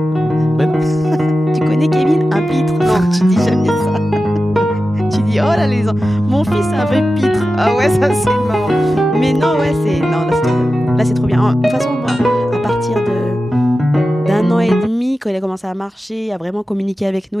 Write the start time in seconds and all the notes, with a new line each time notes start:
Already playing: D#3 A#4
0.15 F#4
0.30 D#3
0.59 F#4
0.74 D#3
1.05 F#4
1.19 D#3
1.47 F#4
1.61 D#3
1.92 F#4
2.05 D#3
2.36 F4
2.49 D#3
2.80 F#4
2.94 F3
3.21 F#3
3.36 G#2 D#3 B3 D#4 F#4
3.68 A#4
3.80 G#2
4.12 G#4
4.25 G#2
4.56 A#4
4.70 G#2
5.00 F#4
5.13 G#2
5.43 G#4
5.57 G#2
6.02 G#2
6.47 G#2
6.52 F4
6.78 D4
6.90 G#2
6.95 D#4
7.23 F#4
7.33 G#2
7.41 F4
7.67 G#4
7.79 G#2
7.83 F#4
8.10 G#4
8.24 G#2 B4
8.54 G#4
8.67 D#3 A#3 C#4 F#4
8.97 G4
9.13 D#3 G#4
9.43 A#4
9.54 D#3
9.59 G#4
9.88 C#4
10.01 D#3 F4
10.32 A#4
10.42 B2 D#3 D#4 F#4
10.47 B4
10.73 F#4
10.88 B2
11.32 B2
11.64 D#5
11.76 C#3
11.80 C#5
12.04 B2 A#4
12.19 A#2 A#3 D4 G#4
12.25 B4
12.52 G#4
12.63 A#2
12.69 A#4
12.96 G#4
13.07 A#2
13.52 B2
13.80 D3
13.94 D#3 D#4 F#4 C#5
14.26 C#5
14.40 F3
14.69 F#3 G#4
14.83 G#2 D#3 B3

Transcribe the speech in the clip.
Ben non. Tu connais Kevin? Un pitre Non, tu dis jamais ça. tu dis oh là les ans. Mon fils c'est un vrai pitre. Ah ouais, ça c'est maman. Mais non, ouais, c'est non, là c'est trop bien. Là c'est trop bien. En- De toute façon, moi, à partir de d'un an et demi, quand il a commencé à marcher, à vraiment communiquer avec nous